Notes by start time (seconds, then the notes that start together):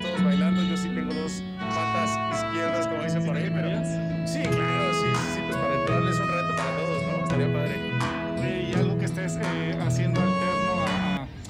Already playing: F#2 A3 C#4 F#4 B4
0.16 F#3 A4
0.52 F#4
0.89 B3
1.10 C#4
1.25 F#4
1.59 A2 F#4
1.96 A3
2.31 E4
2.66 C#4
3.02 E3
3.38 E4
3.74 C#4
4.10 E4
4.43 E1 E2 B3 E4 G#4, kick
4.80 G#3, tambourine
5.02 E1
5.15 E2 E4 B4, clap
5.51 C#2 B3 C#5, tambourine
5.86 B1 E3 B3 E4 G#4 D#5, kick
6.23 G#1 E4, tambourine
6.58 B3 C#5, clap
6.94 F#1 E4, tambourine
7.29 E1 E2 B3 E4 G#4 B4, kick
7.66 G#3, tambourine
7.87 E1
8.01 E2 E4, clap
8.37 C#2 B3, tambourine
8.72 B1 E3 B3 E4 G#4, kick
9.09 G#1 E4, tambourine
9.44 B3, clap
9.80 E1 E4, tambourine
10.14 F#1 F#2 C#4 F#4 A4 C#5, kick
10.51 A3, tambourine
10.73 F#1
10.86 F#2 F#4 B4, clap